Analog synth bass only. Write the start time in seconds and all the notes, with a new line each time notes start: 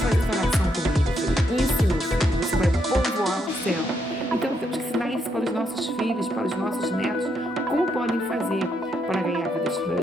0.01 E1
0.22 E1
0.43 E1
0.64 G#1
0.85 G#1
1.06 E1
1.27 E1
1.58 E1
1.69 E1
1.90 E1
2.11 E1
2.32 E1
2.53 E1
2.74 E2
2.95 B1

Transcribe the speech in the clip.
fazer essa oração comigo. Eu falei: Isso, meu filho, você vai povoar o céu. Então temos que ensinar isso para os nossos filhos, para os nossos netos. Como podem fazer para ganhar vidas para